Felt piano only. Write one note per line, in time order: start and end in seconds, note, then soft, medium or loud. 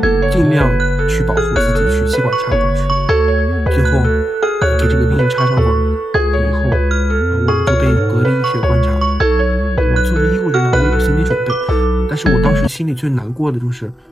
0.03 0.21 A4 medium
0.22 0.58 C#5 medium
0.60 0.96 B4 medium
0.99 1.35 A4 medium
1.37 1.55 G#4 medium
1.56 1.74 C#5 loud
1.75 2.11 A4 medium
2.13 2.49 B4 medium
2.51 3.05 C#5 medium
3.09 3.27 A4 loud
3.28 3.64 C#5 medium
3.66 4.02 B4 medium
4.04 4.40 A4 medium
4.43 4.61 G#4 medium
4.62 4.80 C#5 medium
4.81 5.17 A4 medium
5.19 5.55 B4 medium
5.57 6.11 A4 medium
6.15 6.33 G#4 medium
6.33 6.69 C#5 medium
6.72 7.08 B4 medium
7.10 7.46 A4 medium
7.48 7.66 G#4 medium
7.67 7.85 C#5 loud
7.86 8.22 A4 medium
8.25 8.61 B4 medium
8.63 9.17 C#5 medium
9.20 9.38 A4 loud
9.39 9.75 C#5 medium
9.78 10.13 B4 medium
10.16 10.52 A4 medium
10.54 10.72 F#4 medium
10.73 10.91 B4 loud
10.92 11.28 A4 medium
11.30 11.66 B4 medium
11.69 12.23 A4 medium
12.26 12.44 A4 medium
12.45 12.68 C#5 medium